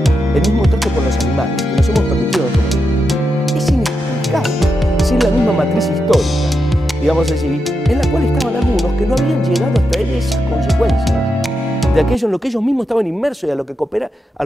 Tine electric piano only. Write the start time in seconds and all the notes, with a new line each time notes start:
0.04 C#3 G3 E4 A#4
1.94 C#3 G3 E4 A#4
2.70 C#3 G3 E4 G4
3.08 D3 A3 F4 C5
4.60 F3 D#4 G4 A4 D5
4.98 F3 D#4 G4 A4 D5
5.74 F3 D#4 G4 A4 D5
6.12 D3 D4 F4 C5
8.02 D3 D4 F4 A4
8.40 G3 F4 A4 A#4
8.49 B4
9.16 C3 A#3 E4 C#5
10.31 E5
10.52 F5
10.69 E5
10.90 G5
11.06 C3 A#3 E4 C#5 G5
11.15 E5
11.45 A#5
11.82 A#2 G#3 D4 F#4 C#5 G#5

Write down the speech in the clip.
el mismo trato con los animales que nos hemos permitido en otro momento, es inexplicable sin la misma matriz histórica, digamos así, en la cual estaban algunos que no habían llegado a extraer esas consecuencias de aquello en lo que ellos mismos estaban inmersos y a lo que, coopera, a